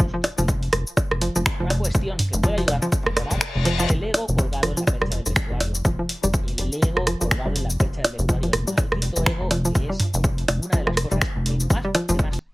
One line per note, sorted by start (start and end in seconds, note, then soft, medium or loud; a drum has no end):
0.00 0.11 F1 loud
0.00 kick loud
0.00 shaker soft
0.14 0.16 F3 medium
0.24 open hi-hat medium
0.24 percussion blips medium
0.38 0.69 F1 loud
0.38 0.41 F3 medium
0.38 shaker medium
0.48 kick loud
0.48 shaker soft
0.63 open hi-hat soft
0.73 0.84 F1 medium
0.73 cross-stick medium
0.73 open hi-hat medium
0.87 shaker medium
0.97 kick loud
0.97 percussion blips medium
0.97 shaker soft
1.11 1.29 F1 medium
1.11 cross-stick medium
1.21 1.28 F3 medium
1.21 open hi-hat medium
1.36 1.44 F1 loud
1.36 1.38 F3 medium
1.36 shaker medium
1.46 finger snap loud
1.46 kick loud
1.46 shaker soft
1.60 1.91 F1 loud
1.60 1.63 F3 medium
1.70 open hi-hat medium
1.70 percussion blips soft
1.84 shaker medium
1.95 2.06 F1 loud
1.95 kick loud
1.95 shaker soft
2.19 mid tom medium
2.19 open hi-hat medium
2.33 2.64 F1 loud
2.33 shaker medium
2.43 2.49 F3 medium
2.43 kick loud
2.43 shaker soft
2.58 2.60 F3 medium
2.58 open hi-hat soft
2.68 2.79 F1 medium
2.68 open hi-hat medium
2.68 percussion blips medium
2.82 2.85 F3 medium
2.82 shaker medium
2.92 kick loud
2.92 reverse cymbal medium
2.92 shaker soft
3.06 3.24 F1 medium
3.06 cross-stick medium
3.17 cross-stick medium
3.17 open hi-hat medium
3.17 percussion blips medium
3.31 3.39 F1 medium
3.31 kick medium
3.31 open hi-hat soft
3.31 shaker medium
3.41 finger snap loud
3.41 shaker soft
3.55 3.86 F1 loud
3.65 3.71 F3 medium
3.65 open hi-hat medium
3.80 3.82 F3 medium
3.80 shaker medium
3.90 4.01 F1 loud
3.90 kick loud
3.90 shaker soft
4.14 open hi-hat medium
4.14 percussion blips medium
4.28 4.59 F1 loud
4.28 shaker medium
4.39 kick loud
4.39 shaker soft
4.53 open hi-hat soft
4.63 4.74 F1 medium
4.63 4.69 F3 medium
4.63 cross-stick medium
4.63 open hi-hat medium
4.77 4.80 F3 medium
4.77 shaker medium
4.87 kick loud
4.87 percussion blips medium
4.87 shaker soft
5.02 5.19 F1 medium
5.02 5.08 G3 medium
5.02 cross-stick medium
5.12 open hi-hat medium
5.26 5.34 F1 medium
5.26 shaker medium
5.36 finger snap loud
5.36 kick loud
5.36 shaker soft
5.50 5.81 F1 loud
5.60 open hi-hat medium
5.60 percussion blips medium
5.75 shaker medium
5.85 5.96 F1 loud
5.85 5.91 F3 medium
5.85 kick loud
5.85 shaker soft
5.99 6.02 F3 medium
6.09 open hi-hat medium
6.24 6.54 F1 loud
6.24 6.30 G3 medium
6.24 shaker medium
6.34 kick loud
6.34 shaker soft
6.48 open hi-hat soft
6.58 6.69 F1 medium
6.58 open hi-hat loud
6.72 shaker medium
6.82 kick loud
6.82 shaker soft
6.97 7.15 F1 medium
6.97 cross-stick medium
7.07 7.13 F3 medium
7.07 cross-stick medium
7.07 open hi-hat loud
7.21 7.29 F1 loud
7.21 7.24 F3 medium
7.21 shaker medium
7.31 finger snap loud
7.31 kick loud
7.31 shaker soft
7.46 7.76 F1 loud
7.46 7.52 G3 medium
7.56 open hi-hat loud
7.70 shaker medium
7.80 7.91 F1 loud
7.80 kick loud
7.80 shaker soft
8.04 open hi-hat loud
8.04 percussion blips medium
8.19 8.50 F1 loud
8.19 shaker medium
8.29 8.35 F3 medium
8.29 kick loud
8.29 shaker soft
8.43 8.46 F3 medium
8.43 open hi-hat soft
8.53 8.64 F1 medium
8.53 cross-stick medium
8.53 open hi-hat loud
8.67 8.74 G3 medium
8.67 shaker medium
8.78 kick loud
8.78 percussion blips medium
8.78 shaker soft
8.92 9.10 F1 medium
8.92 cross-stick medium
9.02 open hi-hat loud
9.16 9.24 F1 loud
9.16 shaker medium
9.26 finger snap loud
9.26 kick loud
9.26 shaker soft
9.41 9.71 F1 loud
9.51 9.57 F3 medium
9.51 open hi-hat loud
9.51 percussion blips medium
9.65 9.68 F3 medium
9.65 shaker medium
9.75 9.86 F1 loud
9.75 kick loud
9.75 shaker soft
9.89 9.96 G3 medium
10.00 mid tom medium
10.00 open hi-hat loud
10.14 10.45 F1 loud
10.14 shaker medium
10.24 kick loud
10.24 shaker soft
10.38 open hi-hat soft
10.48 10.59 F1 medium
10.48 open hi-hat medium
10.48 percussion blips medium
10.63 shaker medium
10.73 10.79 F3 medium
10.73 kick loud
10.73 shaker soft
10.87 11.05 F1 medium
10.87 10.90 F3 medium
10.87 cross-stick medium
10.97 cross-stick medium
10.97 open hi-hat loud
11.11 11.19 F1 medium
11.11 11.18 G3 medium
11.11 shaker medium
11.22 finger snap loud
11.22 kick loud
11.22 shaker soft
11.36 11.67 F1 loud
11.46 open hi-hat medium
11.60 shaker medium
11.70 11.81 F1 loud
11.70 kick loud
11.70 shaker soft
11.85 11.91 G3 medium
11.95 12.01 F3 medium
11.95 open hi-hat loud
11.95 percussion blips medium
12.09 12.39 F1 loud
12.09 12.12 F3 medium
12.09 shaker medium
12.19 kick loud
12.19 shaker soft
12.33 open hi-hat soft